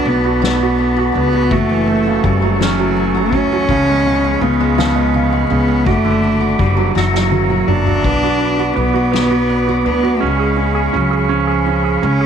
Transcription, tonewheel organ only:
0, 0, Header, 1, 2, 480
1, 0, Start_track
1, 0, Key_signature, 2, "minor"
1, 0, Tempo, 725251
1, 999, Time_signature, 6, 3, 24, 8
1, 8112, End_track
2, 0, Start_track
2, 0, Title_t, "Tonewheel organ"
2, 0, Program_c, 0, 16
2, 0, Note_on_c, 0, 66, 53
2, 0, Note_on_c, 0, 74, 48
2, 0, Note_on_c, 0, 81, 52
2, 0, Note_on_c, 0, 83, 65
2, 984, Note_off_c, 0, 83, 0
2, 986, Note_off_c, 0, 74, 0
2, 992, Note_on_c, 0, 76, 57
2, 997, Note_on_c, 0, 85, 62
2, 2413, Note_off_c, 0, 81, 0
2, 2416, Note_off_c, 0, 66, 0
2, 2421, Note_off_c, 0, 76, 0
2, 2447, Note_on_c, 0, 77, 56
2, 2448, Note_on_c, 0, 83, 58
2, 2449, Note_on_c, 0, 68, 63
2, 3852, Note_off_c, 0, 85, 0
2, 3868, Note_off_c, 0, 77, 0
2, 3870, Note_off_c, 0, 68, 0
2, 3883, Note_on_c, 0, 74, 60
2, 3884, Note_on_c, 0, 86, 72
2, 3888, Note_on_c, 0, 66, 57
2, 4582, Note_off_c, 0, 83, 0
2, 4594, Note_off_c, 0, 74, 0
2, 4594, Note_off_c, 0, 86, 0
2, 4596, Note_off_c, 0, 66, 0
2, 4613, Note_on_c, 0, 66, 59
2, 4615, Note_on_c, 0, 82, 50
2, 4617, Note_on_c, 0, 76, 55
2, 4620, Note_on_c, 0, 85, 58
2, 5320, Note_off_c, 0, 82, 0
2, 5321, Note_off_c, 0, 76, 0
2, 5323, Note_off_c, 0, 85, 0
2, 5333, Note_on_c, 0, 83, 54
2, 5336, Note_on_c, 0, 86, 64
2, 5341, Note_on_c, 0, 74, 57
2, 6746, Note_off_c, 0, 66, 0
2, 6754, Note_off_c, 0, 86, 0
2, 6757, Note_off_c, 0, 74, 0
2, 6769, Note_on_c, 0, 85, 66
2, 6770, Note_on_c, 0, 68, 61
2, 6772, Note_on_c, 0, 77, 57
2, 8112, Note_off_c, 0, 68, 0
2, 8112, Note_off_c, 0, 77, 0
2, 8112, Note_off_c, 0, 83, 0
2, 8112, Note_off_c, 0, 85, 0
2, 8112, End_track
0, 0, End_of_file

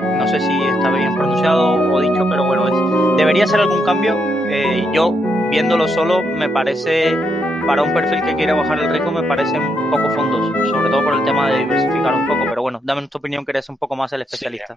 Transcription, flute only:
0, 0, Header, 1, 2, 480
1, 0, Start_track
1, 0, Key_signature, 4, "major"
1, 0, Tempo, 385852
1, 12, Time_signature, 6, 3, 24, 8
1, 5772, Tempo, 395778
1, 8665, Key_signature, 1, "minor"
1, 10572, Tempo, 386598
1, 15458, End_track
2, 0, Start_track
2, 0, Title_t, "Flute"
2, 0, Program_c, 0, 73
2, 19, Note_on_c, 0, 78, 70
2, 488, Note_off_c, 0, 78, 0
2, 494, Note_on_c, 0, 81, 68
2, 737, Note_on_c, 0, 85, 78
2, 756, Note_off_c, 0, 81, 0
2, 971, Note_off_c, 0, 85, 0
2, 979, Note_on_c, 0, 83, 69
2, 1230, Note_on_c, 0, 81, 64
2, 1248, Note_off_c, 0, 83, 0
2, 1462, Note_off_c, 0, 81, 0
2, 1467, Note_on_c, 0, 80, 74
2, 1934, Note_off_c, 0, 80, 0
2, 1946, Note_on_c, 0, 78, 67
2, 2188, Note_on_c, 0, 75, 73
2, 2206, Note_off_c, 0, 78, 0
2, 2662, Note_off_c, 0, 75, 0
2, 2674, Note_on_c, 0, 78, 67
2, 2749, Note_off_c, 0, 78, 0
2, 2899, Note_on_c, 0, 80, 77
2, 3381, Note_on_c, 0, 84, 67
2, 3400, Note_off_c, 0, 80, 0
2, 3608, Note_off_c, 0, 84, 0
2, 3616, Note_on_c, 0, 84, 81
2, 4081, Note_off_c, 0, 84, 0
2, 4089, Note_on_c, 0, 87, 62
2, 4164, Note_off_c, 0, 87, 0
2, 4320, Note_on_c, 0, 85, 86
2, 4797, Note_off_c, 0, 85, 0
2, 4805, Note_on_c, 0, 81, 62
2, 5043, Note_on_c, 0, 80, 56
2, 5062, Note_off_c, 0, 81, 0
2, 5444, Note_off_c, 0, 80, 0
2, 5771, Note_on_c, 0, 83, 79
2, 5844, Note_off_c, 0, 83, 0
2, 6002, Note_on_c, 0, 81, 44
2, 6226, Note_off_c, 0, 81, 0
2, 6233, Note_on_c, 0, 78, 51
2, 6306, Note_off_c, 0, 78, 0
2, 6477, Note_on_c, 0, 80, 61
2, 6944, Note_off_c, 0, 80, 0
2, 6952, Note_on_c, 0, 78, 48
2, 7191, Note_off_c, 0, 78, 0
2, 7198, Note_on_c, 0, 76, 54
2, 7916, Note_off_c, 0, 76, 0
2, 8650, Note_on_c, 0, 76, 63
2, 8723, Note_off_c, 0, 76, 0
2, 8903, Note_on_c, 0, 78, 49
2, 8975, Note_off_c, 0, 78, 0
2, 9136, Note_on_c, 0, 79, 58
2, 9209, Note_off_c, 0, 79, 0
2, 9381, Note_on_c, 0, 83, 70
2, 9454, Note_off_c, 0, 83, 0
2, 9617, Note_on_c, 0, 78, 55
2, 10099, Note_on_c, 0, 79, 58
2, 10117, Note_off_c, 0, 78, 0
2, 10337, Note_on_c, 0, 78, 56
2, 10355, Note_off_c, 0, 79, 0
2, 10794, Note_off_c, 0, 78, 0
2, 10801, Note_on_c, 0, 76, 65
2, 11042, Note_off_c, 0, 76, 0
2, 11049, Note_on_c, 0, 74, 52
2, 11123, Note_off_c, 0, 74, 0
2, 11289, Note_on_c, 0, 71, 59
2, 11540, Note_on_c, 0, 81, 79
2, 11559, Note_off_c, 0, 71, 0
2, 11775, Note_on_c, 0, 83, 67
2, 11793, Note_off_c, 0, 81, 0
2, 12008, Note_off_c, 0, 83, 0
2, 12015, Note_on_c, 0, 84, 61
2, 12090, Note_off_c, 0, 84, 0
2, 12255, Note_on_c, 0, 88, 77
2, 12330, Note_off_c, 0, 88, 0
2, 12498, Note_on_c, 0, 84, 62
2, 12960, Note_off_c, 0, 84, 0
2, 12967, Note_on_c, 0, 88, 86
2, 13214, Note_on_c, 0, 86, 75
2, 13232, Note_off_c, 0, 88, 0
2, 13679, Note_off_c, 0, 86, 0
2, 13686, Note_on_c, 0, 84, 81
2, 13760, Note_off_c, 0, 84, 0
2, 13931, Note_on_c, 0, 83, 68
2, 14006, Note_off_c, 0, 83, 0
2, 14167, Note_on_c, 0, 81, 68
2, 14396, Note_off_c, 0, 81, 0
2, 14403, Note_on_c, 0, 78, 84
2, 14649, Note_on_c, 0, 80, 70
2, 14667, Note_off_c, 0, 78, 0
2, 14878, Note_on_c, 0, 81, 73
2, 14897, Note_off_c, 0, 80, 0
2, 15126, Note_on_c, 0, 83, 84
2, 15145, Note_off_c, 0, 81, 0
2, 15359, Note_off_c, 0, 83, 0
2, 15366, Note_on_c, 0, 80, 69
2, 15458, Note_off_c, 0, 80, 0
2, 15458, End_track
0, 0, End_of_file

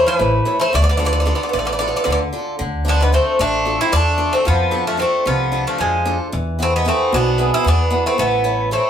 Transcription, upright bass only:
0, 0, Header, 1, 2, 480
1, 0, Start_track
1, 0, Tempo, 531444
1, 667, Time_signature, 7, 3, 24, 8
1, 8035, End_track
2, 0, Start_track
2, 0, Title_t, "Upright bass"
2, 0, Program_c, 0, 32
2, 187, Note_on_c, 0, 33, 90
2, 355, Note_off_c, 0, 33, 0
2, 669, Note_on_c, 0, 38, 99
2, 1173, Note_off_c, 0, 38, 0
2, 1387, Note_on_c, 0, 33, 84
2, 1723, Note_off_c, 0, 33, 0
2, 1869, Note_on_c, 0, 38, 86
2, 2036, Note_off_c, 0, 38, 0
2, 2354, Note_on_c, 0, 38, 94
2, 2856, Note_off_c, 0, 38, 0
2, 3067, Note_on_c, 0, 33, 96
2, 3403, Note_off_c, 0, 33, 0
2, 3547, Note_on_c, 0, 40, 76
2, 3883, Note_off_c, 0, 40, 0
2, 4039, Note_on_c, 0, 41, 95
2, 4539, Note_off_c, 0, 41, 0
2, 4755, Note_on_c, 0, 36, 88
2, 5089, Note_off_c, 0, 36, 0
2, 5243, Note_on_c, 0, 41, 80
2, 5574, Note_off_c, 0, 41, 0
2, 5720, Note_on_c, 0, 40, 108
2, 6220, Note_off_c, 0, 40, 0
2, 6438, Note_on_c, 0, 35, 84
2, 6771, Note_off_c, 0, 35, 0
2, 6915, Note_on_c, 0, 40, 87
2, 7249, Note_off_c, 0, 40, 0
2, 7395, Note_on_c, 0, 33, 102
2, 7897, Note_off_c, 0, 33, 0
2, 8035, End_track
0, 0, End_of_file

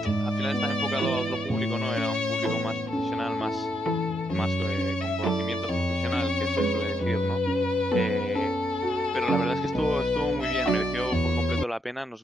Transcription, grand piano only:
0, 0, Header, 1, 2, 480
1, 0, Start_track
1, 0, Key_signature, 3, "major"
1, 0, Tempo, 956938
1, 746, Time_signature, 6, 3, 24, 8
1, 1230, Tempo, 930233
1, 2670, Tempo, 896861
1, 4590, Tempo, 916031
1, 6060, End_track
2, 0, Start_track
2, 0, Title_t, "Grand piano"
2, 0, Program_c, 0, 0
2, 0, Control_c, 0, 64, 127
2, 29, Note_on_c, 0, 44, 39
2, 38, Control_c, 0, 64, 0
2, 109, Control_c, 0, 64, 127
2, 269, Note_on_c, 0, 59, 29
2, 501, Note_on_c, 0, 71, 31
2, 502, Note_on_c, 0, 64, 28
2, 651, Note_off_c, 0, 59, 0
2, 725, Note_off_c, 0, 64, 0
2, 725, Note_off_c, 0, 71, 0
2, 726, Note_off_c, 0, 44, 0
2, 751, Note_on_c, 0, 45, 38
2, 755, Control_c, 0, 64, 0
2, 825, Control_c, 0, 64, 127
2, 985, Note_on_c, 0, 61, 30
2, 1228, Note_on_c, 0, 59, 26
2, 1375, Note_off_c, 0, 61, 0
2, 1473, Note_off_c, 0, 59, 0
2, 1475, Note_on_c, 0, 61, 36
2, 1719, Note_on_c, 0, 64, 33
2, 1857, Note_off_c, 0, 61, 0
2, 1955, Note_on_c, 0, 52, 33
2, 2099, Note_off_c, 0, 64, 0
2, 2175, Note_off_c, 0, 45, 0
2, 2183, Note_on_c, 0, 42, 39
2, 2194, Note_off_c, 0, 52, 0
2, 2202, Control_c, 0, 64, 0
2, 2287, Control_c, 0, 64, 127
2, 2427, Note_on_c, 0, 61, 32
2, 2676, Note_on_c, 0, 69, 37
2, 2677, Note_on_c, 0, 64, 33
2, 2812, Note_off_c, 0, 61, 0
2, 2885, Note_off_c, 0, 42, 0
2, 2892, Note_off_c, 0, 69, 0
2, 2893, Note_off_c, 0, 64, 0
2, 2908, Note_on_c, 0, 41, 47
2, 2919, Control_c, 0, 64, 0
2, 3011, Control_c, 0, 64, 127
2, 3145, Note_on_c, 0, 61, 36
2, 3374, Note_on_c, 0, 68, 35
2, 3380, Note_on_c, 0, 71, 34
2, 3529, Note_off_c, 0, 61, 0
2, 3600, Note_off_c, 0, 68, 0
2, 3602, Note_off_c, 0, 71, 0
2, 3604, Note_off_c, 0, 41, 0
2, 3615, Note_on_c, 0, 42, 37
2, 3636, Control_c, 0, 64, 0
2, 3714, Control_c, 0, 64, 127
2, 3860, Note_on_c, 0, 61, 38
2, 4099, Note_on_c, 0, 59, 33
2, 4249, Note_off_c, 0, 61, 0
2, 4336, Note_on_c, 0, 61, 43
2, 4344, Note_off_c, 0, 59, 0
2, 4589, Note_on_c, 0, 66, 39
2, 4727, Note_off_c, 0, 61, 0
2, 4827, Note_on_c, 0, 49, 38
2, 4974, Note_off_c, 0, 66, 0
2, 5044, Note_off_c, 0, 42, 0
2, 5069, Note_on_c, 0, 35, 42
2, 5070, Note_off_c, 0, 49, 0
2, 5080, Control_c, 0, 64, 0
2, 5170, Control_c, 0, 64, 127
2, 5309, Note_on_c, 0, 62, 39
2, 5551, Note_on_c, 0, 66, 39
2, 5691, Note_off_c, 0, 62, 0
2, 5766, Note_off_c, 0, 35, 0
2, 5769, Note_off_c, 0, 66, 0
2, 5790, Note_on_c, 0, 40, 47
2, 5796, Control_c, 0, 64, 0
2, 5875, Control_c, 0, 64, 127
2, 6028, Note_on_c, 0, 62, 41
2, 6060, Note_off_c, 0, 40, 0
2, 6060, Note_off_c, 0, 62, 0
2, 6060, End_track
0, 0, End_of_file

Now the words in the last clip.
Al final estaba enfocado a otro público, ¿no? Era un público más profesional, más, más eh, con conocimientos profesional, que se suele decir, ¿no? Eh, pero la verdad es que estuvo, estuvo muy bien, mereció por completo la pena, nos